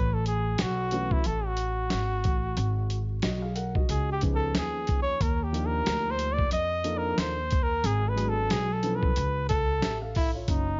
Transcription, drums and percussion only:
0.26 closed hi-hat
0.58 snare, closed hi-hat
0.91 closed hi-hat
1.11 kick
1.24 closed hi-hat
1.57 closed hi-hat
1.90 snare, closed hi-hat
2.24 kick, closed hi-hat
2.57 closed hi-hat
2.90 closed hi-hat
3.22 snare, closed hi-hat
3.56 closed hi-hat
3.75 kick
3.89 closed hi-hat
4.21 kick, closed hi-hat
4.55 snare, closed hi-hat
4.87 kick, closed hi-hat
5.21 kick, closed hi-hat
5.54 closed hi-hat
5.86 snare, closed hi-hat
6.19 closed hi-hat
6.39 kick
6.51 closed hi-hat
6.84 closed hi-hat
7.18 snare, closed hi-hat
7.51 kick, closed hi-hat
7.84 closed hi-hat
8.18 closed hi-hat
8.50 snare, closed hi-hat
8.83 closed hi-hat
9.03 kick
9.16 closed hi-hat
9.49 kick, closed hi-hat
9.82 snare, closed hi-hat
10.15 kick, open hi-hat
10.48 kick, closed hi-hat

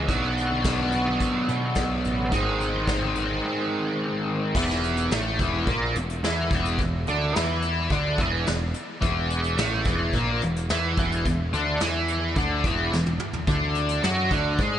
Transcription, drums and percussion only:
0.09 kick, closed hi-hat
0.38 closed hi-hat
0.52 high conga
0.64 kick, snare, closed hi-hat
0.79 high conga
0.92 closed hi-hat, low conga
1.08 high conga
1.20 kick, closed hi-hat
1.49 closed hi-hat, low conga
1.75 kick, snare, closed hi-hat
2.05 closed hi-hat, low conga
2.19 high conga
2.32 kick, closed hi-hat
2.60 closed hi-hat, high conga
2.74 high conga
2.88 kick, snare, closed hi-hat
3.02 high conga
3.15 closed hi-hat, low conga
3.30 high conga
4.55 kick, crash
4.70 snare
4.84 closed hi-hat
4.97 closed hi-hat
5.11 snare, closed hi-hat
5.39 kick, closed hi-hat
5.67 kick, closed hi-hat
5.95 closed hi-hat
6.10 closed hi-hat
6.24 snare, closed hi-hat
6.50 kick, closed hi-hat
6.65 closed hi-hat
6.79 kick, closed hi-hat
7.07 closed hi-hat
7.35 snare, closed hi-hat
7.62 closed hi-hat
7.90 kick, closed hi-hat
8.18 kick, closed hi-hat
8.47 snare, closed hi-hat
8.74 closed hi-hat
9.02 kick, closed hi-hat
9.30 closed hi-hat
9.44 closed hi-hat
9.58 snare, closed hi-hat
9.85 kick, closed hi-hat
10.13 kick, closed hi-hat
10.42 closed hi-hat
10.56 closed hi-hat
10.69 snare, closed hi-hat
10.97 kick, closed hi-hat
11.12 closed hi-hat
11.26 kick, closed hi-hat
11.53 closed hi-hat
11.80 snare, closed hi-hat
12.08 closed hi-hat
12.36 kick, closed hi-hat
12.64 kick, closed hi-hat
12.93 snare
13.06 high tom
13.20 mid tom
13.33 floor tom
13.47 kick, closed hi-hat
13.75 closed hi-hat
13.89 closed hi-hat
14.03 snare, closed hi-hat
14.31 kick, closed hi-hat
14.58 kick, closed hi-hat

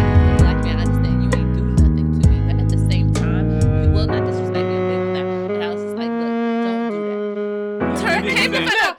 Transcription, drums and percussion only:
0.15 floor tom
0.39 kick, closed hi-hat
0.63 closed hi-hat
0.86 closed hi-hat
1.32 cross-stick, closed hi-hat
1.77 kick, closed hi-hat
2.23 kick, closed hi-hat
2.69 closed hi-hat
2.92 closed hi-hat
3.15 snare, closed hi-hat
3.61 closed hi-hat, mid tom
3.84 floor tom

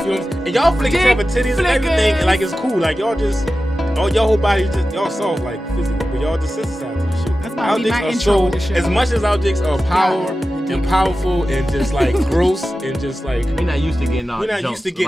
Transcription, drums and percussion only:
0.17 closed hi-hat
0.32 kick, closed hi-hat
0.80 closed hi-hat
0.95 kick, cross-stick, closed hi-hat
1.43 closed hi-hat
1.58 kick, closed hi-hat
1.75 closed hi-hat
2.06 closed hi-hat
2.21 kick, closed hi-hat
2.38 closed hi-hat
2.70 closed hi-hat
2.84 kick, closed hi-hat
3.33 closed hi-hat
3.48 kick, cross-stick, closed hi-hat
3.96 closed hi-hat
4.11 kick, closed hi-hat
4.27 closed hi-hat
4.59 closed hi-hat
4.74 kick, closed hi-hat
4.90 closed hi-hat
5.22 closed hi-hat
5.37 kick, closed hi-hat
5.86 closed hi-hat
6.00 kick, cross-stick, closed hi-hat
6.49 closed hi-hat
6.63 kick, closed hi-hat
6.80 closed hi-hat
7.12 closed hi-hat
7.27 kick, closed hi-hat
7.43 closed hi-hat
7.75 closed hi-hat
7.90 kick, closed hi-hat
8.38 closed hi-hat
8.53 kick, cross-stick, closed hi-hat
9.01 closed hi-hat
9.16 kick, closed hi-hat
9.33 closed hi-hat
9.64 closed hi-hat
9.79 kick, closed hi-hat
9.96 closed hi-hat
10.27 closed hi-hat
10.42 kick, closed hi-hat
10.90 closed hi-hat
11.05 kick, cross-stick, closed hi-hat
11.54 closed hi-hat
11.68 kick, closed hi-hat
11.85 closed hi-hat
12.17 closed hi-hat
12.32 kick, closed hi-hat
12.48 closed hi-hat
12.80 closed hi-hat
12.95 kick, closed hi-hat
13.43 closed hi-hat
13.58 kick, cross-stick, closed hi-hat
14.06 closed hi-hat

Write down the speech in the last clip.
You know what I'm saying? And y'all flick each other titties and everything, and like it's cool. Like y'all just. Oh, y'all whole body just y'all soft like physically, but y'all desensitized to the shit. That's about to be my intro so, on the show. As much as our dicks are power The dick and powerful and just like gross and just like We not used to getting our We not jumps, used to getting